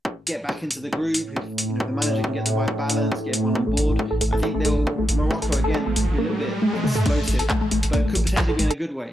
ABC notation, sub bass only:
X:1
M:4/4
L:1/16
Q:1/4=137
K:Cmix
V:1 name="Sub bass" clef=bass
z16 | z16 | z A,,, A,,, A,,, z A,,, A,,, A,,, z A,,, A,,, A,,, z A,,, A,,, A,,, | z A,,, A,,, A,,, z A,,, A,,, A,,, z8 |
z A,,, A,,, A,,, z A,,, A,,, A,,, z A,,, A,,, A,,, z A,,, A,,, A,,, |]